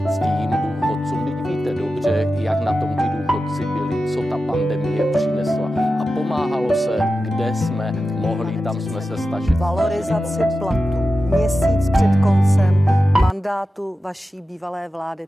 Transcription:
Already playing: G2 G3 D4
0.05 E5
0.21 D3 F#5
0.52 B3 G5
0.82 D3 A5
1.14 B3
1.45 F#4
1.76 D4
2.04 G2 D5
2.37 D4
2.50 E5
2.66 D3 F#5
2.98 B3 G5
3.29 D3 B5
3.61 B3
3.92 F#4
4.21 D4
4.52 D3 B4
4.84 F#4
4.99 C5
5.14 A3 D5
5.47 C4 E5
5.76 A3 F#5
6.06 C4
6.37 F#4
6.69 F#4 D5
6.98 A2 G5
7.31 C4
7.61 E3
7.94 G3
8.24 E3
8.86 G4
9.17 C4
9.48 E2
9.78 D4 E5
10.10 E3
10.40 E5
10.70 B1 B2
11.32 E2 D5
11.62 F#2 E5
11.94 G2 D3 G5
11.98 B3 D4 G4
12.27 D4
12.57 D3
12.87 B3 G5
13.15 D2 G2 B5

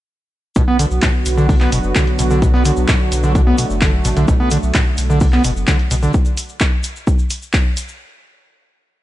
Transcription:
0.56 B1 B2 D3 F#3 B3 F#4, kick, closed hi-hat, shaker
0.68 B3
0.79 D3, closed hi-hat, open hi-hat, shaker
0.91 B1, shaker
1.02 A2, kick, snare, clap, closed hi-hat, shaker
1.26 B1, closed hi-hat, open hi-hat, shaker
1.37 D3, shaker
1.49 D3, kick, open hi-hat, shaker
1.60 B3, clap
1.72 F#1 B2, closed hi-hat, open hi-hat, shaker
1.83 F#1, shaker
1.95 D3, kick, snare, clap, closed hi-hat, shaker
2.07 closed hi-hat
2.19 B1 B2, closed hi-hat, open hi-hat, shaker
2.30 D3, shaker
2.42 B2, kick, closed hi-hat, shaker
2.54 B3, snare
2.65 D3, closed hi-hat, open hi-hat, shaker
2.76 B1, shaker
2.88 A2, kick, snare, clap, closed hi-hat, shaker
3.12 B1, closed hi-hat, open hi-hat, shaker
3.23 D3, shaker
3.35 A3, kick, closed hi-hat, shaker
3.47 B3
3.58 B2, closed hi-hat, open hi-hat, shaker
3.70 F#1, shaker
3.81 D3, kick, snare, clap, closed hi-hat, shaker
4.05 A1 B2, closed hi-hat, open hi-hat, shaker
4.17 B1 D3, closed hi-hat, shaker
4.28 B1 B2, kick, closed hi-hat, shaker
4.40 B3
4.51 D3, closed hi-hat, open hi-hat, shaker
4.63 B1, shaker
4.74 A2, kick, snare, clap, closed hi-hat, shaker
4.97 B1, closed hi-hat, open hi-hat, shaker
5.10 D3, shaker
5.21 D3, kick, open hi-hat, shaker
5.33 B3, clap
5.44 F#1 B2, closed hi-hat, open hi-hat, shaker
5.56 F#1, shaker
5.67 D3, kick, snare, clap, closed hi-hat, shaker
5.79 closed hi-hat
5.91 B1 B2, closed hi-hat, open hi-hat, shaker
6.03 D3, shaker
6.14 kick, shaker
6.25 shaker
6.37 open hi-hat, shaker
6.49 shaker
6.60 kick, clap, shaker
6.83 open hi-hat, shaker
6.96 shaker
7.07 kick, shaker
7.19 shaker
7.30 open hi-hat, shaker
7.42 shaker
7.53 kick, clap, shaker
7.77 open hi-hat, shaker
7.88 shaker

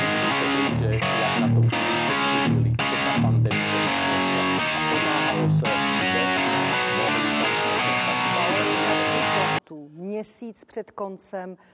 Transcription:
Already playing: G#2 D#3 G#3
0.30 C#3 G#3 C#4
0.67 D#2 A#2
1.02 F#2 C#3 F#3
1.37 D#2 A#2
1.73 D#2 A#2 D#3
2.08 C#3 G#3 C#4
2.44 D#2 A#2
2.79 C#3 G#3 C#4
3.16 D#2 A#2
3.51 G#2 D#3 G#3
3.86 F#2 C#3 F#3
4.58 D#3 A#3 D#4
4.93 G#2 D#3 G#3
5.29 G#2 D#3
5.65 C#3 G#3 C#4
6.00 F#3 C#4 F#4
6.36 F#2 C#3 F#3
6.72 B2 F#3 B3
7.08 D3 A3 D4
7.43 G#2 D#3 G#3
7.79 B2 F#3 B3
8.51 G#2 D#3 G#3
9.22 G#2 D#3 G#3

